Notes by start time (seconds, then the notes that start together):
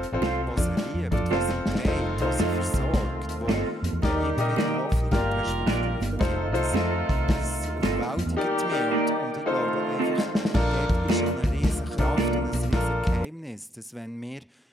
0.03 closed hi-hat
0.12 A1 C4 F4 A4 C5
0.21 C2 F4 A4 C5 F5, snare, closed hi-hat, high conga
0.57 F2 D4 F4 A4 D5, kick, closed hi-hat, low conga
0.77 snare, closed hi-hat, muted conga
0.94 F2
1.11 A2 D4 F4 A4 D5, kick, closed hi-hat, low conga
1.22 F2
1.31 F1 C4 F4 A4 C5 F5 A5, snare, high conga
1.49 snare
1.66 F#1, snare, high conga
1.75 snare
1.85 F1 D#3 F3 A3 C4 D#4 F4 A4 C5, kick, snare, crash, muted conga
2.19 C2 D#4 F4 A4 C5, closed hi-hat, muted conga
2.39 F2 C4 F4 A4 D#5, snare, closed hi-hat, high conga
2.74 C2, kick, closed hi-hat
2.94 kick, snare, closed hi-hat, muted conga
3.28 D#2, closed hi-hat
3.47 G1 C4 F4 A4 D#5, snare, closed hi-hat, high conga
3.82 F2, closed hi-hat, high conga
3.93 E2
4.02 D#2 D#3 G3 A#3 D#4 G4 A#4 D5, kick, snare, closed hi-hat, muted conga
4.37 A#2 D#4 G4 A#4 D#5, closed hi-hat
4.56 D#3 A#3 D#4 G4 D5, snare, closed hi-hat, high conga
4.92 A#1, kick, closed hi-hat
5.11 G1 A#3 F4 G4 A#4 D5, kick, snare, closed hi-hat, muted conga
5.46 F1, closed hi-hat
5.66 A#1 D4 F4 A#4 D5, snare, closed hi-hat, high conga
6.00 G1, closed hi-hat, high conga
6.19 F1 D#3 A3 C4 D#4 F4 A4 C5, kick, snare, closed hi-hat, muted conga
6.52 C2 D#4 F4 A4 C5, closed hi-hat
6.73 F2 C4 F4 A4 D#5, snare, closed hi-hat, high conga
7.09 C2, kick, closed hi-hat
7.28 kick, snare, closed hi-hat, muted conga
7.63 D#2, closed hi-hat
7.83 G1 C4 F4 A4 D#5, snare, closed hi-hat, high conga
8.01 snare
8.17 F2, closed hi-hat, high conga
8.26 E2
8.37 G3 A#3 D#4 G4 A#4 D5
8.71 D#4 G4 A#4 D5
8.91 A#3 D#4 G4 D5
9.45 F3 A3 C4 D#4 F4 A4 C5
9.99 C4 F4 A4 D#5
10.18 snare
10.35 snare
10.45 snare
10.54 A#1 F3 A#3 D4 F4 A4 A#4, kick, snare, crash, muted conga
10.89 F2, kick, closed hi-hat
11.08 A#3 F4 A4 D5, snare, closed hi-hat, high conga
11.26 closed hi-hat
11.44 D2, kick, closed hi-hat
11.64 kick, snare, closed hi-hat, muted conga
11.98 C2 D4 F4 A4 A#4, kick, closed hi-hat
12.17 C2 A#3 F4 A4 D5, snare, closed hi-hat, high conga
12.36 high conga
12.52 B1, closed hi-hat, high conga
12.63 closed hi-hat
12.71 A#1 D4 F4 A4, kick, snare, closed hi-hat, muted conga
12.75 A#4
13.07 F2, kick, closed hi-hat, muted conga